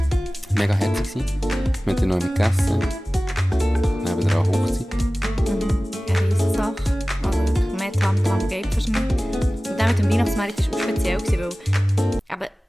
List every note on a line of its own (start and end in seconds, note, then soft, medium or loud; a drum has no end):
0.03 shaker soft
0.11 0.24 G1 loud
0.11 0.29 F4 medium
0.11 kick loud
0.11 closed hi-hat medium
0.11 shaker soft
0.26 closed hi-hat soft
0.26 shaker soft
0.35 open hi-hat loud
0.35 shaker medium
0.49 0.92 G2 medium
0.49 shaker soft
0.58 clap loud
0.58 closed hi-hat medium
0.58 shaker medium
0.73 finger snap medium
0.73 shaker soft
0.81 1.01 A#3 medium
0.81 1.01 D4 medium
0.81 0.99 E4 medium
0.81 1.01 F4 medium
0.81 1.01 A4 loud
0.81 open hi-hat medium
0.81 shaker medium
0.96 1.03 G1 medium
0.96 clap medium
0.96 shaker soft
1.04 closed hi-hat medium
1.04 shaker medium
1.19 1.72 G1 medium
1.19 1.33 D4 medium
1.19 shaker soft
1.27 open hi-hat loud
1.27 shaker medium
1.42 1.60 A#3 medium
1.42 1.60 D4 medium
1.42 1.60 F4 medium
1.42 1.60 A4 medium
1.42 closed hi-hat medium
1.42 shaker soft
1.51 1.69 C4 medium
1.51 clap loud
1.51 closed hi-hat medium
1.51 shaker soft
1.66 kick loud
1.66 shaker soft
1.74 1.95 D1 medium
1.74 finger snap medium
1.74 open hi-hat medium
1.74 shaker medium
1.89 2.03 B3 medium
1.89 shaker soft
1.97 2.10 F#1 loud
1.97 kick loud
1.97 closed hi-hat medium
1.97 shaker medium
2.12 closed hi-hat soft
2.12 shaker soft
2.20 2.39 C#4 medium
2.20 open hi-hat loud
2.20 shaker medium
2.35 2.78 F#2 loud
2.35 shaker soft
2.43 clap loud
2.43 closed hi-hat medium
2.43 shaker medium
2.59 2.67 C#4 medium
2.59 finger snap medium
2.59 kick loud
2.59 shaker soft
2.67 2.87 A3 loud
2.67 2.87 C#4 medium
2.67 2.87 E4 medium
2.67 2.87 G#4 loud
2.67 open hi-hat medium
2.67 shaker medium
2.82 2.89 F#1 medium
2.82 2.96 E4 medium
2.82 kick medium
2.82 clap medium
2.82 shaker soft
2.91 closed hi-hat medium
2.91 shaker medium
3.05 3.37 F#1 loud
3.05 shaker soft
3.14 3.27 F#4 medium
3.14 kick loud
3.14 open hi-hat loud
3.14 shaker medium
3.28 clap medium
3.28 closed hi-hat medium
3.28 shaker soft
3.37 3.50 F#2 medium
3.37 cross-stick medium
3.37 clap loud
3.37 closed hi-hat medium
3.37 shaker soft
3.52 3.59 C#2 loud
3.52 3.59 A3 medium
3.52 3.59 C#4 medium
3.52 3.59 E4 medium
3.52 3.59 F#4 medium
3.52 cross-stick medium
3.52 shaker soft
3.60 3.81 C#2 medium
3.60 3.82 A#3 medium
3.60 3.82 D4 medium
3.60 3.82 F4 medium
3.60 3.74 A4 medium
3.60 3.82 A4 medium
3.60 open hi-hat loud
3.60 shaker medium
3.75 cross-stick medium
3.75 shaker soft
3.84 3.96 G1 loud
3.84 4.50 A#3 loud
3.84 4.50 D4 medium
3.84 4.01 D4 loud
3.84 4.50 F4 medium
3.84 4.50 A4 loud
3.84 kick loud
3.84 shaker medium
4.00 shaker soft
4.07 open hi-hat loud
4.07 shaker loud
4.21 4.64 G2 loud
4.21 closed hi-hat medium
4.21 shaker soft
4.30 finger snap medium
4.30 clap loud
4.30 shaker medium
4.45 closed hi-hat soft
4.45 shaker soft
4.53 4.73 A#3 medium
4.53 4.71 C4 medium
4.53 4.73 D4 medium
4.53 4.73 F4 medium
4.53 4.73 A4 loud
4.53 open hi-hat medium
4.53 shaker medium
4.68 4.75 G1 medium
4.68 closed hi-hat medium
4.68 shaker soft
4.76 shaker soft
4.91 5.44 G1 medium
4.91 5.05 A#3 loud
4.91 finger snap medium
4.91 closed hi-hat soft
4.91 shaker soft
5.00 kick medium
5.00 open hi-hat loud
5.00 shaker loud
5.15 closed hi-hat medium
5.15 shaker soft
5.23 5.41 A3 medium
5.23 clap loud
5.23 shaker soft
5.38 5.45 A#3 medium
5.38 5.45 D4 medium
5.38 5.45 F4 medium
5.38 5.45 G4 medium
5.38 kick loud
5.38 closed hi-hat medium
5.38 shaker soft
5.46 5.67 D1 medium
5.46 6.37 A3 medium
5.46 6.37 C#4 medium
5.46 6.37 E4 medium
5.46 6.37 G#4 medium
5.46 open hi-hat loud
5.46 shaker medium
5.61 5.75 G#3 medium
5.61 closed hi-hat medium
5.61 shaker soft
5.69 5.82 F#1 loud
5.69 kick loud
5.69 shaker medium
5.85 shaker soft
5.93 6.11 A3 medium
5.93 open hi-hat loud
5.93 shaker loud
6.08 6.51 F#2 loud
6.08 closed hi-hat medium
6.08 shaker soft
6.16 finger snap medium
6.16 clap loud
6.16 shaker medium
6.31 6.39 A3 medium
6.31 closed hi-hat soft
6.31 shaker soft
6.39 6.59 A3 loud
6.39 6.59 C#4 medium
6.39 6.59 E4 medium
6.39 6.59 G#4 loud
6.39 open hi-hat medium
6.39 shaker medium
6.54 6.61 F#1 medium
6.54 6.68 C#4 medium
6.54 closed hi-hat medium
6.54 shaker soft
6.63 shaker medium
6.77 7.30 F#1 medium
6.77 finger snap medium
6.77 closed hi-hat soft
6.77 shaker soft
6.86 6.99 C#4 medium
6.86 kick loud
6.86 open hi-hat loud
6.86 shaker loud
7.00 closed hi-hat medium
7.00 shaker soft
7.09 clap loud
7.09 shaker medium
7.24 7.31 A3 medium
7.24 7.31 C#4 medium
7.24 7.31 E4 medium
7.24 7.31 F#4 medium
7.24 kick medium
7.24 closed hi-hat medium
7.24 shaker soft
7.32 7.53 C#2 loud
7.32 8.23 A#3 medium
7.32 8.23 D4 medium
7.32 7.46 E4 medium
7.32 8.23 F4 medium
7.32 8.23 A4 medium
7.32 open hi-hat loud
7.32 shaker medium
7.47 closed hi-hat medium
7.47 shaker soft
7.55 7.68 G1 loud
7.55 7.74 F4 loud
7.55 kick loud
7.55 shaker medium
7.69 shaker soft
7.79 open hi-hat loud
7.79 shaker loud
7.94 8.37 G2 loud
7.94 closed hi-hat medium
7.94 shaker soft
8.02 finger snap medium
8.02 clap loud
8.02 shaker medium
8.17 closed hi-hat soft
8.17 shaker soft
8.25 8.45 A#3 medium
8.25 8.45 D4 medium
8.25 8.43 E4 medium
8.25 8.45 F4 medium
8.25 8.45 A4 loud
8.25 open hi-hat medium
8.25 shaker loud
8.40 8.47 G1 medium
8.40 closed hi-hat medium
8.40 shaker soft
8.49 shaker medium
8.63 9.16 G1 loud
8.63 8.77 D4 medium
8.63 finger snap medium
8.63 closed hi-hat soft
8.63 shaker soft
8.72 kick medium
8.72 open hi-hat loud
8.72 shaker loud
8.86 closed hi-hat medium
8.86 shaker soft
8.95 9.13 C4 loud
8.95 clap loud
8.95 shaker medium
9.09 9.17 A#3 medium
9.09 9.17 D4 medium
9.09 9.17 F4 medium
9.09 9.17 G4 medium
9.09 kick loud
9.09 closed hi-hat soft
9.09 shaker soft
9.18 9.39 D1 medium
9.18 10.09 A3 medium
9.18 10.09 C#4 medium
9.18 10.09 E4 medium
9.18 10.09 G#4 medium
9.18 open hi-hat medium
9.18 shaker loud
9.33 9.47 B3 medium
9.33 closed hi-hat medium
9.33 shaker soft
9.42 9.54 F#1 loud
9.42 kick loud
9.42 shaker medium
9.56 shaker soft
9.64 9.83 C#4 medium
9.64 open hi-hat loud
9.64 shaker loud
9.80 10.23 F#2 loud
9.80 closed hi-hat medium
9.80 shaker soft
9.88 finger snap medium
9.88 clap loud
9.88 shaker medium
10.03 10.11 C#4 medium
10.03 closed hi-hat soft
10.03 shaker soft
10.11 10.31 A3 medium
10.11 10.31 C#4 medium
10.11 10.31 E4 medium
10.11 10.31 G#4 loud
10.11 open hi-hat medium
10.11 shaker loud
10.26 10.33 F#1 medium
10.26 10.40 E4 medium
10.26 closed hi-hat medium
10.26 shaker soft
10.35 shaker medium
10.49 finger snap medium
10.49 closed hi-hat soft
10.49 shaker soft
10.57 10.72 D#4 medium
10.57 kick loud
10.57 open hi-hat loud
10.57 shaker loud
10.73 11.27 A3 loud
10.73 11.27 C#4 medium
10.73 11.27 E4 medium
10.73 11.27 G#4 loud
10.73 closed hi-hat medium
10.73 shaker soft
10.81 clap loud
10.81 shaker medium
10.96 kick medium
10.96 closed hi-hat soft
10.96 shaker soft
11.05 11.17 F#1 loud
11.05 11.18 A3 medium
11.05 open hi-hat medium
11.05 shaker medium
11.19 closed hi-hat medium
11.19 shaker soft
11.28 11.40 G1 loud
11.28 11.46 D4 loud
11.28 kick loud
11.28 shaker medium
11.43 shaker soft
11.51 open hi-hat loud
11.51 shaker medium
11.66 12.09 G2 loud
11.66 closed hi-hat medium
11.66 shaker soft
11.74 finger snap medium
11.74 clap loud
11.74 shaker soft
11.89 closed hi-hat soft
11.89 shaker soft
11.98 12.17 A#3 loud
11.98 12.16 C4 medium
11.98 12.17 D4 medium
11.98 12.17 F4 medium
11.98 12.17 A4 loud
11.98 open hi-hat medium
11.98 shaker medium
12.12 12.19 G1 medium
12.12 closed hi-hat medium
12.12 shaker soft